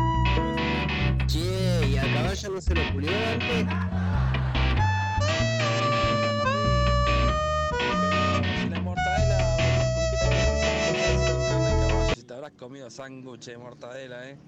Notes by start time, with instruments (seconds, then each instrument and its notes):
Already playing: upright bass B1, upright piano E4, harmonica B5
0.14 upright bass B1
0.26 overdriven electric guitar E3 G3 D4 F#4
0.36 upright bass D2, upright piano B3 E4, muted overdriven electric guitar stroke
0.58 overdriven electric guitar E3 G3 D4 F#4
0.89 overdriven electric guitar E3 G3 D4 F#4
0.99 upright bass C2
1.20 muted overdriven electric guitar stroke
1.41 upright bass A1
1.62 upright bass B1
1.83 muted overdriven electric guitar stroke
2.03 upright bass B1, overdriven electric guitar B2 A3 D#4 F#4
2.25 upright bass D#2, muted overdriven electric guitar stroke
2.67 upright bass D#2
2.76 overdriven electric guitar B2 A3 D#4 F#4
2.87 upright bass F#2, muted overdriven electric guitar stroke
3.08 overdriven electric guitar B2 A3 D#4 F#4
3.41 overdriven electric guitar B2 A3 D#4 F#4
3.50 upright bass F#2
3.71 muted overdriven electric guitar stroke
3.92 upright bass F#2
4.13 upright bass C2
4.35 muted overdriven electric guitar stroke
4.55 upright bass C2, overdriven electric guitar C3 A#3 E4 G4
4.77 upright bass G2, harmonica A5, muted overdriven electric guitar stroke
5.17 upright bass G2, harmonica E5
5.29 overdriven electric guitar C3 A#3 E4 G4
5.39 upright bass A#2, muted overdriven electric guitar stroke
5.60 overdriven electric guitar C3 A#3 E4 G4
5.66 harmonica D5
5.81 harmonica D5
5.92 overdriven electric guitar C3 A#3 E4 G4
6.03 upright bass A2
6.23 muted overdriven electric guitar stroke
6.43 upright bass A2, harmonica D5
6.64 upright bass B1
6.87 muted overdriven electric guitar stroke
7.07 upright bass B1, overdriven electric guitar B2 A3 D#4 F#4
7.28 upright bass D#2, harmonica D#5, muted overdriven electric guitar stroke
7.71 upright bass D#2, harmonica B4
7.80 overdriven electric guitar B2 A3 D#4 F#4
7.91 upright bass F#2, harmonica D#5, muted overdriven electric guitar stroke
8.12 overdriven electric guitar B2 A3 D#4 F#4
8.32 harmonica D5 D#5
8.43 overdriven electric guitar B2 A3 D#4 F#4
8.55 upright bass F#2
8.75 muted overdriven electric guitar stroke
8.97 upright bass D#2, harmonica F#5
9.18 upright bass E1, harmonica E5
9.40 muted overdriven electric guitar stroke
9.59 upright bass E1, overdriven electric guitar E3 G3 D4 F#4
9.80 upright bass B1, muted overdriven electric guitar stroke
10.21 upright bass B1, upright piano C#5
10.25 upright piano A4 D5
10.32 overdriven electric guitar E3 G3 D4 F#4
10.43 upright bass D2, upright piano A4, muted overdriven electric guitar stroke
10.47 upright piano D5
10.63 overdriven electric guitar E3 G3 D4 F#4, upright piano A4
10.67 upright piano D5
10.87 upright piano F#4 B4
10.94 overdriven electric guitar E3 G3 D4 F#4
11.06 upright bass C2, upright piano F#4 B4
11.27 upright piano F#4 B4, muted overdriven electric guitar stroke
11.47 upright bass C2, upright piano E4 A4
11.69 upright bass E1, upright piano E4 A4
11.90 upright piano E4 A4, muted overdriven electric guitar stroke
12.09 upright bass E1, overdriven electric guitar E3 G3 D4 F#4